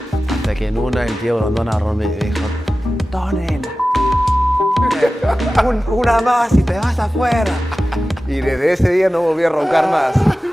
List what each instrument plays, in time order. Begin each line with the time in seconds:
0.12 808-style bass C2, synth stab D#4 G4
0.29 synth stab A#3 C4 D#4 G4, snare
0.44 808-style bass F1, kick, closed hi-hat
0.76 synth stab F4 G#4
0.93 808-style bass G#1, synth stab G#3 C4 F4 G#4, kick
1.08 cross-stick, snare, closed hi-hat
1.40 808-style bass C2, synth stab G#3 C4 F4 G#4
1.57 kick
1.72 808-style bass D#2, closed hi-hat
2.04 synth stab D#4 G#4
2.21 808-style bass D#2, synth stab G#3 A#3 D#4 G#4, kick
2.36 cross-stick, snare, closed hi-hat
2.68 808-style bass A#1, synth stab D#4 G#4, kick
2.85 synth stab G#3 A#3 D#4 G4
3.00 808-style bass C2, kick, closed hi-hat
3.32 synth stab D#4 G4
3.48 synth stab A#3 C4 D#4 G4, kick
3.63 cross-stick, closed hi-hat
3.96 808-style bass G1, synth stab A#3 C4 D#4 G4, snare
4.12 kick
4.27 808-style bass C2, closed hi-hat
4.59 synth stab D#4 G4
4.76 synth stab A#3 C4 D#4 F4, kick
4.91 cross-stick, snare, closed hi-hat
5.23 808-style bass C2, synth stab D#4 G4
5.40 synth stab A#3 C4 D#4 A#4, snare
5.55 808-style bass F1, kick, closed hi-hat
5.87 synth stab F4 G#4
6.04 808-style bass G#1, synth stab G#3 C4 F4 G#4, kick
6.19 cross-stick, closed hi-hat
6.51 808-style bass C2, synth stab G#3 C4 F4 G#4
6.67 kick
6.83 808-style bass D#2, closed hi-hat
7.15 synth stab D#4 G#4
7.31 808-style bass D#2, synth stab G#3 A#3 D#4 G#4, kick
7.46 cross-stick, snare, closed hi-hat
7.78 808-style bass A#1, synth stab D#4 G#4, kick
7.95 synth stab G#3 A#3 D#4 G#4
8.10 808-style bass C2, kick, closed hi-hat
8.42 synth stab D#4 G4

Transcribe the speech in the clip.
Hasta que en una el tío y me dijo, Tone, la un- una más y te vas afuera. Y desde ese día no volví a roncar más.